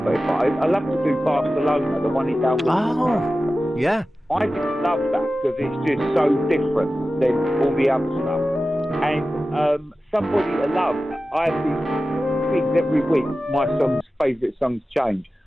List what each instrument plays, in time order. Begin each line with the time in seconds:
Already playing: tine electric piano A#2 G3 A3 A#3 D4 G4
0.12 tine electric piano D#3 G#3 C4 D4 D#4 G4
0.19 tine electric piano A3
0.86 soft synth lead C5
1.36 soft synth lead D#5
1.42 tine electric piano D#3 A3 C4 D4 D#4 F4
1.58 tine electric piano D#3 C4 D4 F4 G#4, soft synth lead D5
2.10 soft synth lead A#4
2.31 tine electric piano E3 B3 D#4 F#4 G4, soft synth lead F#4
2.41 tine electric piano G#4
2.59 soft synth lead E4
2.83 soft synth lead D#4
3.05 tine electric piano D#3 A#3 D4 F4 G4, soft synth lead F4
3.56 soft synth lead A#4
4.35 tine electric piano G2 B3 D4 F4 A4
4.51 tine electric piano A#3 D4 D#4 E4 G4 A4, soft synth lead D5
4.90 soft synth lead C5
5.60 tine electric piano C3 A#3 D4 E4 G4, soft synth lead A#4
5.83 soft synth lead A4
5.97 tine electric piano D#3 G#3 C4 D4 D#4 G4, soft synth lead G4
6.04 tine electric piano A3
6.36 soft synth lead A4
7.08 soft synth lead A#4
7.27 tine electric piano D#3 A3 C4 D4 D#4 F4
7.43 tine electric piano D#3 C4 D4 F4 G#4
7.82 soft synth lead C5
8.16 tine electric piano E3 B3 D#4 F#4 G4, soft synth lead C#5
8.26 tine electric piano G#4
8.55 soft synth lead D#5
8.90 tine electric piano D3 D#3 A#3 F4 G4
10.20 tine electric piano G2 B3 D4 F4 A4
10.36 tine electric piano A#3 D4 D#4 G4 A4
10.44 tine electric piano E4
10.74 tine electric piano A5
11.11 tine electric piano G5
11.46 tine electric piano D3 D#3 A#3 F4 G4 D#5
11.82 tine electric piano D#3 A3 C4 D4 D#4 G4, soft synth lead A4
12.15 soft synth lead B4
12.22 soft synth lead C5
12.39 tine electric piano D#3 A3 C4 D4 D#4 G4
12.92 tine electric piano D#3 A3 C4 D4 D#4 F4
13.25 soft synth lead D#5
13.31 soft synth lead D5
13.65 tine electric piano D3 D#3 C4 F4 G#4, soft synth lead D#5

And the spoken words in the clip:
But if I, I love to do Barcelona, the one he done with. Oh, yeah. I just love that because it's just so different than all the other stuff. And um, somebody to love. I have these things every week. My songs, favourite songs change.